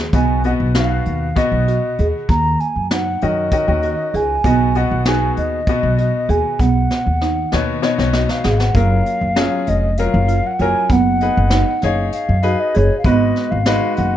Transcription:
0.13 upright bass B1, grand piano B2 B3 F#4 D#5, marimba B3, flute G#5, kick, closed hi-hat
0.44 grand piano B2 B3 F#4 D#5, flute F#5, closed hi-hat
0.60 upright bass B1
0.74 grand piano B2 B3 F#4 F5, marimba D#4, flute F5, snare, closed hi-hat
1.06 upright bass D#2, closed hi-hat
1.36 grand piano B2 B3 F#4 D#5, flute D#5, kick, closed hi-hat
1.52 upright bass B1
1.68 marimba F#4, closed hi-hat
1.98 upright bass D#2, marimba G#4, closed hi-hat
2.29 upright bass D#2, marimba A#3, flute A#5, kick, closed hi-hat
2.60 flute G#5, closed hi-hat
2.76 upright bass F#2
2.91 marimba D#4, flute F#5, snare, closed hi-hat
3.21 upright bass F#2, grand piano D#3 C#4 F#4 D#5, flute D#5, closed hi-hat
3.51 grand piano D#3 C#4 F#4 D#5, kick, closed hi-hat
3.68 upright bass D#2, grand piano D#3 C#4 F#4 D#5
3.82 marimba F#4, closed hi-hat
4.14 upright bass C#2, marimba G#4, flute G#5, closed hi-hat
4.44 upright bass B1, grand piano B2 B3 F#4 D#5, marimba B3, kick, closed hi-hat
4.75 grand piano B2 B3 F#4 D#5, flute F#5, closed hi-hat
4.91 upright bass B1
5.05 grand piano B2 B3 F#4 G#4, marimba D#4, flute G#5, snare, closed hi-hat
5.37 upright bass D#2, flute D#5, closed hi-hat
5.67 grand piano B2 B3 F#4 D#5, kick, closed hi-hat
5.83 upright bass B1
5.98 marimba F#4, closed hi-hat
6.29 upright bass D#2, marimba G#4, flute G#5, closed hi-hat
6.59 upright bass B1, marimba B3, flute F#5, kick, closed hi-hat
6.91 snare
7.06 upright bass D#2
7.21 marimba D#4, snare
7.52 upright bass D#2, grand piano B2 B3 D#4 C#5, snare
7.82 grand piano B2 B3 D#4 C#5, flute D#5, snare
7.98 upright bass B1, grand piano B2 B3 D#4 C#5, snare
8.13 marimba F#4, snare
8.29 flute F5, snare
8.44 upright bass G#1, marimba G#4, flute F#5, snare
8.51 flute F5
8.59 flute F#5, snare
8.74 upright bass F#1, grand piano F#3 C#4 F4 A#4, marimba A#3, flute F5, kick, closed hi-hat
9.06 closed hi-hat
9.21 upright bass F#1
9.36 grand piano F#3 C#4 F4 G#4, marimba C#4, snare, closed hi-hat
9.67 upright bass F1, flute D#5, closed hi-hat
9.97 grand piano F#3 C#4 F4 A#4, flute F5, closed hi-hat
10.14 upright bass F#1
10.28 marimba F4, closed hi-hat
10.47 flute F#5
10.59 upright bass F#1, grand piano F#3 C#4 F4 A#4, marimba F#4, flute G#5, closed hi-hat
10.90 upright bass F#1, marimba B3, flute F#5, kick, closed hi-hat
11.21 grand piano D#4 G#4 B4, closed hi-hat
11.37 upright bass F#1
11.50 marimba D#4, snare, closed hi-hat
11.82 upright bass F#1, grand piano D#4 G#4 C#5, flute F5, snare, closed hi-hat
12.12 flute F5, closed hi-hat
12.29 upright bass F#2
12.43 grand piano D#4 G#4 B4, marimba F#4, closed hi-hat
12.60 flute D#5
12.74 upright bass F#1, marimba G#4, flute C#5, closed hi-hat
12.99 flute F5
13.04 upright bass G#1, grand piano G#3 D#4 F#4 B4, marimba B3, flute D#5, kick, closed hi-hat
13.36 snare, closed hi-hat
13.51 upright bass G#1, flute F5
13.66 grand piano G#3 D#4 F#4 B4, marimba D#4, snare, closed hi-hat
13.97 upright bass F#1, flute F#5, closed hi-hat

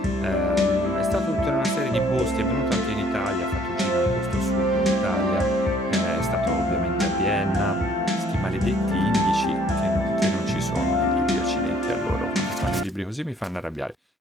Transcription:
Already playing: clean electric guitar E4 A4
0.04 picked electric bass C2, analog synth pad C3 G3 A3 E4, clean electric guitar G3, kick, ride
0.31 clean electric guitar C4, soft synth lead D5
0.57 clean electric guitar D4, snare, ride, tambourine
0.71 clean electric guitar E4
0.84 clean electric guitar C4, soft synth lead E5
1.11 clean electric guitar E4, kick, ride
1.38 clean electric guitar A4, kick
1.65 clean electric guitar E4, snare, ride, tambourine
1.92 picked electric bass B1, clean electric guitar A4, soft synth lead C5
2.18 picked electric bass C2, analog synth pad A3 F4 E5, clean electric guitar C4, soft synth lead A4, ride
2.45 clean electric guitar C4
2.72 clean electric guitar F4, snare, ride, tambourine
2.98 clean electric guitar C4
3.26 clean electric guitar F4, ride
3.52 clean electric guitar A4, kick
3.79 clean electric guitar F4, soft synth lead C5, snare, ride, tambourine
4.06 picked electric bass B1, clean electric guitar A4, kick
4.32 picked electric bass C2, clean electric guitar G3, analog synth pad C4 G4, soft synth lead C5, kick, ride
4.59 clean electric guitar C4
4.86 clean electric guitar E4, snare, ride, tambourine
5.13 clean electric guitar C4, soft synth lead D5
5.40 clean electric guitar E4, soft synth lead C5, kick, ride
5.66 clean electric guitar A4, kick
5.93 clean electric guitar E4, soft synth lead E5, snare, ride, tambourine
6.20 picked electric bass B1, clean electric guitar A4
6.46 picked electric bass C2, analog synth pad E3 F3, clean electric guitar C4, soft synth lead F5, ride
6.73 clean electric guitar C4
7.00 clean electric guitar E4, soft synth lead G5, snare, ride, tambourine
7.27 clean electric guitar C4
7.54 clean electric guitar E4, soft synth lead F5, kick, ride
7.81 clean electric guitar A4, kick
8.08 clean electric guitar E4, snare, ride, tambourine
8.34 picked electric bass B1, clean electric guitar A4, kick
8.61 picked electric bass C2, analog synth pad C3 G3, clean electric guitar G3, kick, ride
8.88 clean electric guitar C4, soft synth lead A5
9.14 clean electric guitar E4, snare, ride, tambourine
9.42 clean electric guitar C4, soft synth lead G5
9.68 clean electric guitar E4, soft synth lead E5, kick, ride
9.95 clean electric guitar A4, kick
10.22 clean electric guitar E4, snare, ride, tambourine
10.48 picked electric bass B1, clean electric guitar A4
10.75 picked electric bass C2, analog synth pad C3 D4 F4, clean electric guitar C4, soft synth lead F5, ride
11.02 clean electric guitar C4
11.28 clean electric guitar F4, snare, ride, tambourine
11.56 clean electric guitar C4
11.83 clean electric guitar F4, ride
12.09 clean electric guitar A4, kick
12.36 clean electric guitar F4, snare, ride, tambourine
12.63 picked electric bass B1, clean electric guitar A4, soft synth lead F5, kick

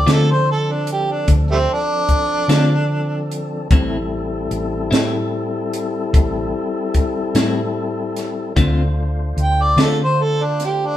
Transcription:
Already playing: tonewheel organ F3 C4 D4 A4
0.06 fingered electric bass D3, clean electric guitar D3 A3 C4 F4, snare, closed hi-hat
0.12 harmonica A4
0.32 harmonica C5
0.52 harmonica A4
0.72 harmonica D4
0.87 closed hi-hat
0.93 harmonica G4
1.12 harmonica D4
1.28 fingered electric bass D2, kick, closed hi-hat
1.51 harmonica G3 A3 C4
1.73 harmonica D4
2.09 kick, closed hi-hat
2.48 fingered electric bass D3, clean electric guitar D3 A3 C4 F4, snare, closed hi-hat
3.31 closed hi-hat
3.70 fingered electric bass A1, clean electric guitar A2 G3 C4 E4, tonewheel organ G3 C4 E4 A4, kick, closed hi-hat
4.51 fingered electric bass A1, closed hi-hat
4.91 fingered electric bass A2, clean electric guitar A2 G3 C4 E4, snare, closed hi-hat
5.74 closed hi-hat
6.13 fingered electric bass A1, kick, closed hi-hat
6.94 kick, closed hi-hat
7.35 fingered electric bass A2, clean electric guitar A2 G3 C4 E4, snare, closed hi-hat
8.16 snare, closed hi-hat
8.55 fingered electric bass D2, clean electric guitar D3 A3 C4 F4, tonewheel organ A3 D4 F4 C5, kick, closed hi-hat
9.37 fingered electric bass D2, closed hi-hat
9.42 harmonica G5
9.62 harmonica D5
9.76 fingered electric bass D3, clean electric guitar D3 A3 C4 F4, snare, closed hi-hat
9.82 harmonica A4
10.04 harmonica C5
10.24 harmonica A4
10.45 harmonica D4
10.60 snare, closed hi-hat
10.65 harmonica G4
10.87 harmonica D4

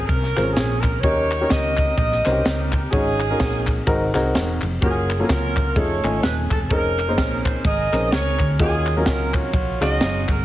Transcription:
0.06 fingered electric bass C2, saxophone section C#4 A#4, kick, ride
0.23 snare
0.36 fingered electric bass G#1, upright piano C4 F4 G#4 A#4 C5, snare, clap, ride
0.42 upright piano C#4
0.53 fingered electric bass A#1, saxophone section G#4, snare, ride
0.80 saxophone section A#4, kick, clap, ride
1.01 fingered electric bass D#2, upright piano D#3 C#4 D#4 G4 A#4 C#5, saxophone section G4 A#4 C#5, kick, ride
1.30 clap, ride
1.41 upright piano C#4 D#4 G4 A#4 C#5
1.50 fingered electric bass C#2, saxophone section G4 A#4 D#5, kick, snare, ride
1.77 kick, clap, ride
1.96 fingered electric bass A#1, saxophone section G4 A#4 D#5, kick, ride
2.12 snare
2.25 fingered electric bass C2, upright piano C#4 D#4 F#4 A#4 C5, snare, clap, ride
2.32 upright piano G4
2.45 fingered electric bass C#2, snare, ride
2.72 kick, clap, ride
2.91 fingered electric bass G#1, upright piano G#2 C#4 D#4 F#4 G#4 C#5, saxophone section C#4 D#4 G#4, kick, ride
3.20 clap, ride
3.30 upright piano C#4 D#4 F#4 G#4 A#4
3.40 fingered electric bass A#1, kick, snare, ride
3.67 kick, clap, ride
3.87 fingered electric bass G#1, upright piano G#2 C4 D#4 F#4 G#4 A#4, kick, ride
4.14 fingered electric bass C2, upright piano C4 D#4 F#4 G#4 A#4, snare, clap, ride
4.35 fingered electric bass E1, snare, ride
4.61 fingered electric bass F1, clap, ride
4.81 fingered electric bass F#1, upright piano A#3 C#4 F4 F#4 A#4, saxophone section C#4 F4 G#4, kick, ride
5.10 clap, ride
5.19 upright piano F#3 A#3 C#4 F4 A4
5.25 saxophone section C#4 A#4, upright piano A#4
5.29 fingered electric bass C#2, saxophone section F4, kick, snare, ride
5.56 kick, clap, ride
5.76 fingered electric bass F1, upright piano A3 C#4 D#4 F4 G#4, saxophone section G#4 A4 C#5, kick, ride
6.03 fingered electric bass G#1, upright piano A3 C#4 D#4 F4 G#5, clap, ride
6.23 fingered electric bass D#1, saxophone section B4, snare, ride
6.50 fingered electric bass E1, saxophone section A4, kick, clap, ride
6.70 fingered electric bass F1, upright piano C4 C#4 D#4 G#4 A#4, saxophone section C#4 D#4 A#4, kick, ride
6.98 clap, ride
7.08 upright piano A#3 C#4 D#4 G#4 C5
7.18 fingered electric bass A#1, kick, snare, ride
7.44 saxophone section C5, kick, clap, ride
7.64 fingered electric bass G#1, saxophone section G#4 A#4 D#5, kick, ride
7.92 fingered electric bass A#1, upright piano C4 C#4 D#4 G#4 A#4, snare, clap, ride
8.12 fingered electric bass C#2, saxophone section G#4 A#4 C#5, snare, ride
8.39 fingered electric bass D2, kick, clap, ride
8.59 fingered electric bass D#2, upright piano D#3 C#4 D#4 F4 F#4 G#4, saxophone section C#4 F4 G#4, kick, ride
8.86 clap, ride
8.97 upright piano F#3 C#4 D#4 F4 A#4
9.06 fingered electric bass C#2, saxophone section A#4, kick, snare, ride
9.34 saxophone section F4 F#4 C#5, kick, clap, ride
9.53 fingered electric bass A#1, kick, ride
9.81 fingered electric bass C#2, upright piano F#3 C#4 D#4 G#4 F5, saxophone section F#4 G#4 D#5, snare, clap, ride
10.01 fingered electric bass F#1, snare, ride
10.28 fingered electric bass G1, saxophone section A#4, kick, clap, ride

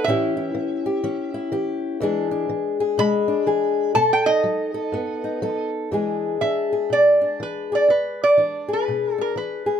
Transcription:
0.04 steel-string acoustic guitar A2 E3, resonator guitar played with a steel bar E5
0.09 steel-string acoustic guitar C#4 E4 G4
0.37 steel-string acoustic guitar E4
0.55 steel-string acoustic guitar E3
0.86 steel-string acoustic guitar G4
1.04 steel-string acoustic guitar E3 C#4
1.34 steel-string acoustic guitar E4
1.52 steel-string acoustic guitar E3 G4
2.00 steel-string acoustic guitar E2 E3 G#3 D4 G#4
2.31 steel-string acoustic guitar D4
2.49 steel-string acoustic guitar E3
2.80 steel-string acoustic guitar G#4
2.98 steel-string acoustic guitar B2 G#3, resonator guitar played with a steel bar B5
3.28 steel-string acoustic guitar D4
3.47 steel-string acoustic guitar E3 G#4
3.95 steel-string acoustic guitar B2 A4, resonator guitar played with a steel bar A5
4.13 resonator guitar played with a steel bar G5
4.26 steel-string acoustic guitar D#4, resonator guitar played with a steel bar D#5
4.44 steel-string acoustic guitar F#3
4.74 steel-string acoustic guitar A4
4.92 steel-string acoustic guitar F#2 B3
5.24 steel-string acoustic guitar D#4
5.42 steel-string acoustic guitar F#3 A4
5.91 steel-string acoustic guitar E2 E3 G#3 D4 G#4
6.41 steel-string acoustic guitar E3 D4, resonator guitar played with a steel bar E5
6.73 steel-string acoustic guitar G#4
6.90 steel-string acoustic guitar B2, resonator guitar played with a steel bar D5
7.21 steel-string acoustic guitar D4
7.40 steel-string acoustic guitar E3, resonator guitar played with a steel bar B4
7.72 steel-string acoustic guitar G#4, resonator guitar played with a steel bar D5
7.88 steel-string acoustic guitar E2, resonator guitar played with a steel bar B4
8.23 resonator guitar played with a steel bar D5
8.37 steel-string acoustic guitar E3 D4
8.68 steel-string acoustic guitar G#4
8.73 resonator guitar played with a steel bar B4
8.88 steel-string acoustic guitar B2
9.18 steel-string acoustic guitar D4, resonator guitar played with a steel bar A#4
9.36 steel-string acoustic guitar E3, resonator guitar played with a steel bar B4
9.66 steel-string acoustic guitar G#4

